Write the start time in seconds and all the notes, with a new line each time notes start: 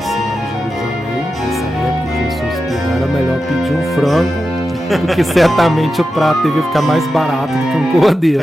0.00 C#2 C#4 F4 A#4 A#5
0.05 C#2 C#4 F4 A#4
0.37 C#4 F4 A#4 G#5
0.55 F#5
0.71 C#2 C#4 F4 A#4 F5
1.04 C#4 F4 A#4 F5
1.21 F#5
1.33 C4 F#4 A#4
1.37 D#2 C4 F#4 A#4 G#5
1.72 C4 F#4 A#4 F#5
2.05 D#2 C4 F#4 A#4 F5
2.38 C4 F#4 A#4 D#5
2.55 C#5
2.68 C4 F4 A#4 C5
2.73 F2 C4 F4 A#4
3.07 C4 F4 A#4
3.41 F2 C4 F4 A#4
3.75 C4 F4 A#4
4.05 C4 F4 A4
4.10 F2 F4 A4
4.42 C4 F4 A4
4.77 F2 C4 F4 A4
5.11 C4 F4 A4
5.40 C#4 F4 G4
5.44 A#2 C#4 F4 G4 C6
5.62 A#5
5.79 C#4 F4 G4
5.97 C6
6.12 A#2 C#4 F4 G4 C#6
6.30 D#6
6.47 C#4 F4 G4 C#6
6.63 C6
6.76 C4 E4 A#4
6.81 C3 C4 E4 A#4
7.14 C4 E4 A#4 A#5
7.31 G#5
7.46 C3 C4 E4 A#4 G5
7.64 A#5
7.81 C4 E4 A#4 G#5
7.99 G5